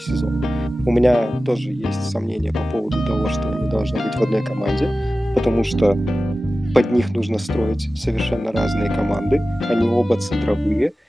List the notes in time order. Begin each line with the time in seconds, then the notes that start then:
Already playing: A#4
0.06 C2 D#3 A#3 D4
0.43 C3 A#3 D#4 G4
0.79 C2
1.13 C3 A#3 D#4 G4
1.33 C3
1.84 G2 C3 A#3 D#4 G4
2.39 D#2
2.55 C3 A#3 D#4 G4
2.89 C2 D#3 A#3
2.93 C4 D#5
3.26 C3 A#3 D#4 G4
3.61 C2
3.96 C3 A#3 D#4 G4
4.00 F5
4.16 C3 C5
4.66 C2 C3 A#3 D#4 G4
5.02 A#1
5.37 G1 C3 A#3 D#4 G4
5.71 G1 F3 B3 D4
6.07 G2 F3 B3 D4
6.44 G1
6.78 G2 F3 B3 D4
6.98 G2
7.49 D2 G2 F3 B3 D4
8.03 B1
8.19 G2 F3 B3 D4
8.53 G1 F3 B3 D4 F5
8.90 G2 F3 B3 D4
9.26 G1
9.61 G2 F3 B3 D4 F5
9.80 G2 B4
10.31 D2 G2 F3 B3 D4